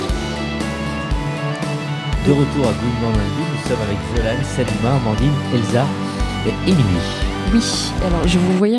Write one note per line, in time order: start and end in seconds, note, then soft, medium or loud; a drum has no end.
0.00 0.10 B3 medium
0.00 0.12 D4 medium
0.00 4.11 E5 medium
0.00 2.08 E6 medium
0.08 0.99 D2 medium
0.08 0.34 D3 medium
0.08 0.35 E3 medium
0.08 0.35 A3 medium
0.08 0.36 D4 loud
0.08 0.35 E4 loud
0.08 4.11 A4 medium
0.08 0.34 A4 medium
0.08 0.36 F#5 medium
0.08 8.19 A5 medium
0.08 kick loud
0.08 open hi-hat medium
0.08 crash medium
0.08 tambourine soft
0.34 0.60 D3 medium
0.34 0.61 E3 medium
0.34 0.61 A3 medium
0.34 0.61 D4 medium
0.34 0.61 E4 medium
0.34 0.61 A4 medium
0.34 0.62 E5 medium
0.34 tambourine medium
0.60 0.85 D3 medium
0.60 0.85 E3 medium
0.60 0.86 A3 medium
0.60 0.87 D4 medium
0.60 1.12 E4 medium
0.60 1.11 A4 medium
0.60 1.14 C#5 medium
0.60 snare loud
0.60 open hi-hat medium
0.60 tambourine medium
0.85 1.10 D3 medium
0.85 1.11 E3 medium
0.85 1.11 A3 medium
0.85 1.12 D4 medium
0.85 tambourine medium
1.11 1.35 D3 medium
1.11 1.56 D3 medium
1.11 1.37 E3 medium
1.11 1.36 A3 medium
1.11 1.38 D4 medium
1.11 1.88 E4 medium
1.11 1.63 E4 medium
1.11 1.63 A4 loud
1.11 1.37 B4 medium
1.11 kick loud
1.11 open hi-hat medium
1.11 tambourine medium
1.36 1.61 D3 medium
1.36 1.62 E3 medium
1.36 1.62 A3 medium
1.36 1.63 D4 loud
1.36 1.50 C#5 medium
1.36 tambourine medium
1.51 1.63 D5 medium
1.62 1.86 D3 loud
1.62 2.07 D3 medium
1.62 1.88 E3 medium
1.62 1.87 A3 medium
1.62 1.89 D4 loud
1.62 2.13 E4 medium
1.62 2.13 A4 medium
1.62 1.89 E5 medium
1.62 snare loud
1.62 open hi-hat medium
1.62 tambourine medium
1.87 2.11 D3 medium
1.87 2.13 E3 medium
1.87 2.12 A3 medium
1.87 2.13 D4 medium
1.87 3.14 E4 medium
1.87 2.14 F#5 medium
1.87 tambourine soft
2.11 3.03 D2 loud
2.11 2.37 D3 medium
2.11 2.38 E3 medium
2.11 2.38 A3 medium
2.11 2.39 D4 medium
2.11 2.39 E4 medium
2.11 2.37 A4 loud
2.11 3.15 E5 medium
2.11 4.14 F#6 medium
2.11 kick loud
2.11 open hi-hat medium
2.11 tambourine soft
2.38 2.62 D3 medium
2.38 2.63 E3 medium
2.38 2.63 A3 medium
2.38 2.64 D4 medium
2.38 2.64 E4 medium
2.38 2.64 A4 medium
2.38 tambourine medium
2.63 2.87 D3 medium
2.63 2.88 E3 medium
2.63 2.88 A3 medium
2.63 2.89 D4 medium
2.63 3.15 E4 medium
2.63 3.15 A4 medium
2.63 snare loud
2.63 open hi-hat medium
2.63 tambourine medium
2.88 3.12 D3 medium
2.88 3.13 E3 medium
2.88 3.13 A3 medium
2.88 3.14 D4 medium
3.13 3.38 D3 medium
3.13 3.60 D3 medium
3.13 3.39 E3 medium
3.13 3.39 A3 medium
3.13 3.40 D4 medium
3.13 3.91 E4 medium
3.13 3.65 E4 medium
3.13 3.65 A4 medium
3.13 3.39 D5 medium
3.13 kick loud
3.13 open hi-hat medium
3.13 tambourine medium
3.39 3.63 D3 medium
3.39 3.64 E3 medium
3.39 3.64 A3 medium
3.39 3.65 D4 medium
3.39 3.87 E5 medium
3.39 tambourine medium
3.64 4.10 D2 medium
3.64 3.89 D3 medium
3.64 3.90 E3 loud
3.64 3.90 A3 medium
3.64 3.91 D4 loud
3.64 4.17 E4 medium
3.64 4.15 A4 medium
3.64 snare loud
3.64 open hi-hat medium
3.64 tambourine medium
3.80 snare soft
3.90 4.14 D3 medium
3.90 4.16 E3 medium
3.90 4.15 A3 medium
3.90 4.17 D4 loud
3.90 5.19 E4 medium
3.90 tambourine soft
4.15 5.07 G1 loud
4.15 4.40 G2 medium
4.15 4.40 D3 loud
4.15 4.42 E3 medium
4.15 4.41 G3 loud
4.15 4.41 B3 loud
4.15 4.42 D4 medium
4.15 4.40 G4 loud
4.15 8.19 B4 medium
4.15 4.42 D5 medium
4.15 8.19 G5 medium
4.15 6.18 E6 medium
4.15 kick loud
4.15 open hi-hat medium
4.15 tambourine soft
4.40 4.66 G2 medium
4.40 4.66 D3 medium
4.40 4.67 E3 medium
4.40 4.67 G3 medium
4.40 4.68 B3 medium
4.40 4.68 D4 medium
4.40 4.68 G4 medium
4.40 4.67 F#5 loud
4.40 tambourine medium
4.66 4.91 G2 medium
4.66 4.91 D3 medium
4.66 5.70 E3 medium
4.66 4.92 G3 medium
4.66 4.93 B3 medium
4.66 4.93 D4 medium
4.66 5.19 G4 medium
4.66 5.14 E5 medium
4.66 snare loud
4.66 open hi-hat soft
4.66 tambourine medium
4.92 5.17 G2 medium
4.92 5.17 D3 medium
4.92 5.19 G3 medium
4.92 5.19 B3 medium
4.92 5.20 D4 medium
4.92 tambourine medium
5.15 5.42 G2 medium
5.15 5.63 G2 medium
5.15 5.42 D3 medium
5.15 5.89 D5 medium
5.15 kick loud
5.15 open hi-hat medium
5.15 tambourine medium
5.19 5.43 G3 medium
5.19 5.44 B3 medium
5.19 5.44 D4 medium
5.19 5.70 G4 loud
5.43 5.68 G2 medium
5.43 5.67 D3 medium
5.43 5.69 G3 medium
5.43 5.69 B3 medium
5.43 5.70 D4 medium
5.43 tambourine medium
5.68 5.94 G2 medium
5.68 6.14 G2 medium
5.68 5.94 D3 medium
5.68 6.20 E3 medium
5.68 5.95 G3 medium
5.68 5.95 B3 medium
5.68 5.96 D4 loud
5.68 6.20 G4 medium
5.68 snare loud
5.68 open hi-hat medium
5.68 tambourine medium
5.83 snare soft
5.94 6.18 G2 medium
5.94 6.19 D3 medium
5.94 6.20 G3 medium
5.94 6.20 B3 medium
5.94 6.21 D4 medium
5.94 tambourine soft
6.19 7.10 G1 loud
6.19 6.44 G2 medium
6.19 6.44 D3 medium
6.19 6.45 E3 medium
6.19 6.44 G3 loud
6.19 6.45 B3 loud
6.19 6.46 D4 medium
6.19 6.44 G4 loud
6.19 6.46 F#5 medium
6.19 8.21 F#6 medium
6.19 kick loud
6.19 open hi-hat medium
6.19 tambourine soft
6.45 6.69 G2 medium
6.45 6.70 D3 medium
6.45 6.71 E3 medium
6.45 6.71 G3 medium
6.45 6.71 B3 medium
6.45 6.71 D4 medium
6.45 6.71 G4 medium
6.45 6.95 E5 medium
6.45 tambourine medium
6.70 6.95 G2 medium
6.70 6.95 D3 medium
6.70 7.72 E3 medium
6.70 6.96 G3 medium
6.70 6.97 B3 medium
6.70 6.97 D4 medium
6.70 7.22 G4 medium
6.70 snare loud
6.70 open hi-hat medium
6.70 tambourine medium
6.95 7.20 G2 medium
6.95 7.21 D3 medium
6.95 7.22 G3 medium
6.95 7.22 B3 medium
6.95 7.23 D4 medium
6.95 7.22 D5 medium
6.95 tambourine medium
7.20 7.46 G2 medium
7.20 7.67 G2 medium
7.20 7.46 D3 medium
7.20 7.46 G3 medium
7.20 7.47 B3 medium
7.20 7.73 G4 medium
7.20 7.68 G5 medium
7.20 kick loud
7.20 open hi-hat medium
7.20 tambourine medium
7.24 7.47 D4 medium
7.47 7.71 G2 medium
7.47 7.72 D3 medium
7.47 7.72 G3 medium
7.47 7.73 B3 medium
7.47 7.74 D4 loud
7.47 kick medium
7.47 tambourine medium
7.72 7.96 A1 medium
7.72 7.97 G2 loud
7.72 7.98 D3 medium
7.72 8.23 E3 medium
7.72 7.98 G3 medium
7.72 7.99 B3 medium
7.72 7.99 D4 loud
7.72 8.23 G4 medium
7.72 snare loud
7.72 open hi-hat medium
7.72 tambourine loud
7.87 snare soft
7.98 8.21 G1 medium
7.98 8.22 G2 medium
7.98 8.23 D3 medium
7.98 8.23 G3 medium
7.98 8.23 B3 medium
7.98 8.23 D4 medium
7.98 kick medium
8.11 kick medium
8.23 8.46 G1 loud
8.23 8.60 G2 medium
8.23 8.60 D3 loud
8.23 8.50 E3 medium
8.23 8.60 G3 medium
8.23 8.60 B3 loud
8.23 8.60 D4 loud
8.23 8.48 G4 medium
8.23 8.60 B4 medium
8.23 8.60 G5 medium
8.23 8.60 D6 medium
8.23 8.60 E6 medium
8.23 kick loud
8.23 tambourine soft
8.23 crash medium
8.48 8.60 E3 medium
8.48 8.60 G3 medium
8.48 8.60 B3 medium
8.48 8.60 D4 medium
8.48 8.60 G4 medium
8.48 tambourine medium